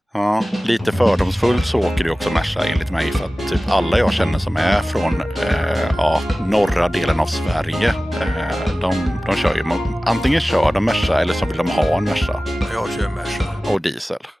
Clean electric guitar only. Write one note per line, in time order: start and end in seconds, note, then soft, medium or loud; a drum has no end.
1.42 1.53 D#3 medium
1.42 1.53 G#3 medium
1.42 1.54 C4 medium
1.58 muted clean electric guitar stroke soft
1.81 1.92 D#3 medium
1.81 1.93 G#3 medium
1.81 1.93 C4 medium
2.20 2.31 D#3 medium
2.20 2.32 G#3 loud
2.20 2.32 C4 loud
2.59 2.71 D#3 medium
2.59 2.71 G#3 medium
2.59 2.71 C4 medium
3.00 3.10 G#3 medium
3.00 3.11 C#4 medium
3.00 3.11 F4 medium
3.39 3.50 G#3 medium
3.39 3.50 C#4 medium
3.39 3.50 F4 loud
3.78 3.89 G#3 medium
3.78 3.89 C#4 medium
3.78 3.90 F4 loud
4.17 4.28 G#3 medium
4.17 4.29 C#4 medium
4.17 4.29 F4 medium
4.57 4.68 D#3 medium
4.57 4.68 G#3 medium
4.57 4.69 C4 medium
4.97 5.08 D#3 medium
4.97 5.08 G#3 medium
4.97 5.08 C4 medium
5.36 5.47 D#3 medium
5.36 5.47 G#3 medium
5.36 5.47 C4 medium
5.75 5.86 D#3 medium
5.75 5.87 G#3 medium
5.75 5.87 C4 medium
6.15 6.26 G#3 medium
6.15 6.26 C#4 medium
6.15 6.26 F4 medium
6.54 6.65 G#3 medium
6.54 6.65 C#4 medium
6.54 6.66 F4 medium
6.93 7.04 G#3 medium
6.93 7.04 C#4 medium
6.93 7.05 F4 medium
7.32 7.43 G#3 medium
7.32 7.44 C#4 medium
7.32 7.44 F4 loud
7.71 7.83 D#3 medium
7.71 7.83 G#3 medium
7.71 7.83 C4 loud
8.11 8.22 D#3 medium
8.11 8.23 G#3 medium
8.11 8.23 C4 medium
8.50 8.62 D#3 medium
8.50 8.62 G#3 medium
8.50 8.62 C4 medium
8.90 9.01 D#3 medium
8.90 9.02 G#3 medium
8.90 9.02 C4 medium
9.30 9.41 A#3 medium
9.30 9.41 C#4 medium
9.30 9.41 F4 medium
9.68 9.80 A#3 medium
9.68 9.80 C#4 medium
9.68 9.81 F4 medium
10.08 10.19 A#3 medium
10.08 10.20 C#4 medium
10.08 10.20 F4 medium
10.48 10.59 A#3 medium
10.48 10.59 C#4 medium
10.48 10.60 F4 medium
10.88 10.98 D#3 medium
10.88 10.99 G#3 medium
10.88 10.99 C4 medium
11.03 muted clean electric guitar stroke soft
11.26 11.38 D#3 medium
11.26 11.38 G#3 medium
11.26 11.38 C4 medium
11.66 11.77 D#3 medium
11.66 11.77 G#3 medium
11.66 11.78 C4 loud
12.06 12.17 D#3 medium
12.06 12.17 G#3 medium
12.06 12.17 C4 medium
12.45 12.56 G#3 medium
12.45 12.57 C#4 medium
12.45 12.57 F4 medium
12.85 12.96 G#3 medium
12.85 12.96 C#4 medium
12.85 12.96 F4 medium
13.25 13.35 G#3 medium
13.25 13.36 C#4 medium
13.25 13.36 F4 loud
13.64 13.75 G#3 medium
13.64 13.75 C#4 medium
13.64 13.75 F4 medium